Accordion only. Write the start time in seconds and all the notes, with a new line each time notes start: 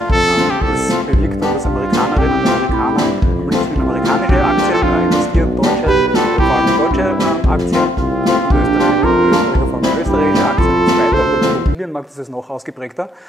0.38 A3 C4 F4
0.90 A3 C4 F4
1.41 B3 D4 G4
1.94 B3 D4 G4
2.46 A3 C4 F4
2.98 G3 C4 E4
3.52 A3 C4 F4
4.06 A3 C4 F4
4.58 A#3 D4 F4
5.11 A#3 D4 F4
5.64 B3 D4 G4
6.15 B3 D4 G4
6.66 C4 E4 G4
7.19 C4 E4 G4
7.73 A3 C4 F4
8.26 A3 C4 F4
8.79 A#3 D4 F4
9.31 A#3 D4 F4
9.83 G3 C4 E4
10.34 G3 C4 E4
10.86 A3 C4 F4
11.41 A3 C4 F4